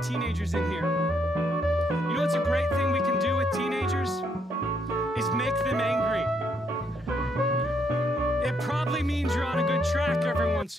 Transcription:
Already playing: B4
0.00 B2, muted clean electric guitar stroke
0.14 B3 D4 G#4 C#5
0.26 E2, muted clean electric guitar stroke
0.41 muted clean electric guitar stroke
0.53 A3 D4 F#4 B4
0.70 muted clean electric guitar stroke
0.81 E3 A3 D4 F#4 B4 C#5
0.96 E3 A3 D4 F#4 B4
1.08 E2 D5, muted clean electric guitar stroke
1.24 muted clean electric guitar stroke
1.35 E3 A3 D4 F#4 B4
1.51 A3 D4 F#4 C#5
1.62 E2 D5, muted clean electric guitar stroke
1.79 muted clean electric guitar stroke
1.90 E3 A3 D4 F#4 B4
2.06 A3 D4 F#4 C#5
2.17 E3 D5, muted clean electric guitar stroke
2.33 A3 D4 F#4 B4
2.45 E2 D5, muted clean electric guitar stroke
2.60 muted clean electric guitar stroke
2.71 F#2 A#3 E4 G#4 C#5
2.86 muted clean electric guitar stroke
2.99 F#3 A#3 E4 G#4 C#5
3.14 F#3 A#3 E4 G#4 C#5
3.25 F#2, muted clean electric guitar stroke
3.42 muted clean electric guitar stroke
3.53 F#3 A#3 E4 G#4 C#5
3.69 A#3 E4 G#4 E5
3.81 F#2 A#3 E4 F#4 G#4 C#5
3.96 muted clean electric guitar stroke
4.07 F#3, muted clean electric guitar stroke
4.23 A#3 E4 G#4 E5
4.35 F#3, muted clean electric guitar stroke
4.50 A#3 E4 G#4 C#5
4.62 A1 C#4 F#4 A4 C#5
4.77 muted clean electric guitar stroke
4.88 C#4 F#4 A4 C#5
5.05 muted clean electric guitar stroke
5.16 A2 C#4 F#4 A4 C#5
5.32 A2 C#4 F#4 A4 C#5
5.44 A1 C#5, muted clean electric guitar stroke
5.59 muted clean electric guitar stroke
5.71 A2 C#4 F#4 A4 C#5 E5
5.87 C#4 F#4 A4 E5
5.98 A1 C#4 F#4 A4 C#5
6.14 muted clean electric guitar stroke
6.26 A2, muted clean electric guitar stroke
6.41 C#4 F#4 A4 E5
6.53 A2, muted clean electric guitar stroke
6.68 C#4 F#4 A4 C#5
6.80 A1, muted clean electric guitar stroke
6.95 muted clean electric guitar stroke
7.07 B1 B3 D4 G#4 B4 C#5
7.23 muted clean electric guitar stroke
7.35 B2 B3 D4 G#4 C#5
7.50 B2 B3 D4 G#4 C#5
7.62 B1 D5, muted clean electric guitar stroke
7.78 muted clean electric guitar stroke
7.89 B2 B3 D4 G#4 C#5
8.04 B3 D4 G#4 D5
8.16 B1 B3 D4 G#4 C#5 D5
8.31 muted clean electric guitar stroke
8.43 B2 B4, muted clean electric guitar stroke
8.59 B3 D4 G#4 D5
8.70 B2, muted clean electric guitar stroke
8.86 B3 D4 G#4 C#5
8.97 E2, muted clean electric guitar stroke
9.12 muted clean electric guitar stroke
9.24 B3 F#4 A4 B4 D5
9.40 muted clean electric guitar stroke
9.52 E3 B3 F#4 A4 C#5 D5
9.67 E3 B3 F#4 A4 D5
9.78 E2 D5, muted clean electric guitar stroke
9.95 muted clean electric guitar stroke
10.07 E3 B3 F#4 A4 D5
10.22 B3 F#4 A4 E5
10.34 E2 B3 F#4 A4 D5
10.49 muted clean electric guitar stroke

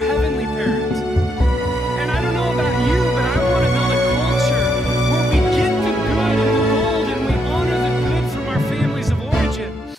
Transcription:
Already playing: D2 A3 D4 F#4 A4 F#5 A5
0.17 taiko
0.40 A4 A5
0.66 taiko high
0.90 F#4 F#5, taiko high
1.16 taiko low
1.39 B1 B2 B3 D4 F#4 B4 F#5 B5, taiko
1.65 taiko low
2.14 A4 A5, taiko
2.36 B4 B5
2.62 taiko low
2.87 taiko
3.34 C#5 C#6, taiko
3.61 taiko low
4.10 taiko
4.33 D5 D6
4.59 taiko low
4.82 D5 D6, taiko
5.33 A1 A2 C#4 E4 F#4 C#5 E5 F#5, taiko
5.58 taiko low
5.82 G#4 G#5
6.07 taiko
6.31 A4 A5
6.57 taiko low
6.80 taiko
7.05 G#4 G#5
7.30 B1 B2 A3 D4 F#4 B4 F#5, taiko
7.55 taiko low
8.05 taiko
8.30 A1 A2 G3 C#4 E4 G4 A4 C#5
8.56 taiko mid
8.82 taiko mid
9.07 taiko low
9.32 D2 A3 D4 F4 A4 D5 F5 A5, taiko
9.58 D2 A4
9.83 D4

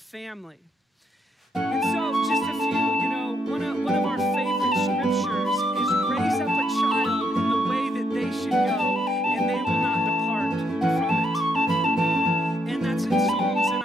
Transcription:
1.55 A2 A3 C#4 E4 A4 F#5
1.71 C#4 E4 A4 G5
1.82 A3 C#4 E4 A4 A5
1.99 B5
2.12 C#6
2.29 C#4 E4 A4 A5
2.41 A3 C#4 E4 A4 B5
2.58 C#4 E4 A4 A5
2.71 A2 A3 C#4 E4 A4 A5
2.88 C#4 E4 A4
2.99 A3 C#4 E4 A4
3.46 C#4 E4 A4
3.58 A3 C#4 E4 A4
3.74 C#4 E4 A4
3.87 G3 B3 D4 G4 G5
4.04 B3 D4 G4 B5
4.17 G3 B3 D4 G4 G5
4.34 A5
4.45 B5
4.60 D4 G4 B5
4.64 B3
4.72 G3 B3 D4 A5
4.76 G4
4.87 D4 G4 G5
4.92 B3
5.02 G3 B3 D4 G4 B5
5.19 B3 D4 G4
5.24 D6
5.30 G3 B3 D4 G4 C#6
5.46 B5
5.58 D6
5.75 D4 G4 D6
5.79 B3
5.88 G3 B3 D4 G4 E6
6.03 D4 G4 D6
6.08 B3
6.17 A2 A3 C#4 E4 A4 F#5
6.33 C#4 E4 A4 G5
6.46 A3 C#4 E4 A4 A5
6.62 B5
6.75 C#6
6.91 C#4 E4 A4 A5
7.05 A3 C#4 E4 A4 E6
7.21 C#4 E4 A4 C#6
7.33 A2 A3 C#4 E4 A4 C#6
7.52 C#4 E4 A4
7.65 A3 C#4 E4 A4
8.10 C#4 E4 A4
8.21 A3 C#4 E4 A4
8.38 C#4 E4 A4
8.51 G3 B3 D4 G4 F#5
8.67 B3 D4 G4 G5
8.78 G3 B3 D4 G4 A5
8.96 B5
9.07 G5
9.24 B3 D4 G4 A5
9.37 G3 B3 D4 G4 G5
9.54 B3 D4 G4 B5
9.65 A2 E3 A3 C#4 E4 A5
9.82 A3 C#4 E4
9.93 E3 A3 C#4 E4
10.39 A3 C#4 E4
10.51 E3 A3 C#4 E4
10.69 A3 C#4 E4
10.81 A2 E3 A3 C#4 E4 F#5
10.96 A3 C#4 E4 G5
11.09 E3 A3 C#4 E4 A5
11.24 B5
11.35 D6
11.40 C#6
11.54 A3 C#4 E4 A5
11.67 E3 A3 C#4 E4 B5
11.83 A3 C#4 E4 A5
11.97 A2 E3 A3 C#4 E4 A5
12.14 A3 C#4 E4
12.25 E3 A3 C#4 E4
12.70 A3 C#4 E4
12.81 E3 A3 C#4 E4
12.97 A3 C#4 E4
13.10 G3 B3 D4 G4 G5
13.26 B3 D4 G4 B5
13.39 G3 B3 D4 G4 G5
13.55 A5
13.67 B5

